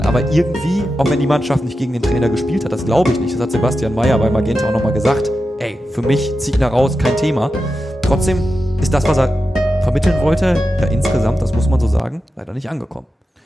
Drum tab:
SD |----r-------r---|----r-------r---|----r-------r---|
FT |o--o----o--o--o-|o--o----o--o--o-|o--o----o--o--o-|
BD |o-------o-------|----------o-----|o-------o-------|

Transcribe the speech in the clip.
Aber irgendwie, auch wenn die Mannschaft nicht gegen den Trainer gespielt hat, das glaube ich nicht, das hat Sebastian Mayer bei Magenta auch nochmal gesagt, ey, für mich Ziegner raus, kein Thema. Trotzdem ist das, was er vermitteln wollte, ja insgesamt, das muss man so sagen, leider nicht angekommen.